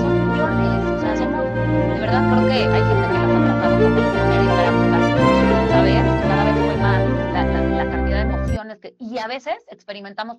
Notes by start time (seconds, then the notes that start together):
Already playing: A#1 A#2 F3 D4 F4 D5 F5 A#5
0.14 D5
0.29 A#4 D5 A#5
0.47 A#1 A#2 G4 D5 G5
0.68 D5
0.82 F4 D5 F5
0.99 A#1 A#2 G3 C4 D#4 C5 D#5 G5 A#5
1.03 C5
1.19 C5
1.25 D4 D5
1.35 C4 C5
1.52 A#1 A#2 D#4 C5 D#5 G5 A#5
1.73 C5
1.79 D4 D5
1.87 D#4 C5 D#5
2.05 A1 A2 F3 F4 C5 F5 A5
2.25 C5
2.40 C5 C6
2.57 A1 A2 A4 C5 F5 A5
2.78 C5
2.93 G4 C5 G5
3.10 A#1 A#2 D4 F4 D5 F5 A#5
3.28 D5
3.36 D#4 D#5
3.45 D4 D5
3.61 A#1 A#2 F4 D5 F5 A#5
3.78 A4 D5 A5
3.96 A#4 D5 A#5
4.13 A#1 A#2 F3 D4 G4 D5 F5 G5 A#5
4.31 F5
4.47 C5 F5 C6
4.64 A#1 A#2 F3 D4 A#4 D5 F5 A#5
4.83 F5
5.00 D5 F5 D6
5.16 C2 C3 A#3 E4 C5 E5 G5 A#5 C6
5.35 E5
5.42 A#4 A#5
5.50 A4 E5 A5
5.69 C2 C3 A#3 E4 E5 G5 A#5
5.86 E5
5.97 D4 D5
6.05 E4 E5
6.22 D2 D3 A3 D4 F4 D5 F5 A5
6.43 D5
6.59 A#4 D5 A#5
6.77 A#1 A#2 G3 D4 G4 D5 G5 A#5
6.97 D5
7.06 C4 C5
7.15 D4 D5
7.33 C2 C3 G3 C4 E4 C5 E5 G5
7.53 C5
7.73 C5
7.90 C2 C3 C5
8.11 C5
8.29 C5 D5
8.48 F1 F2 C5, triangle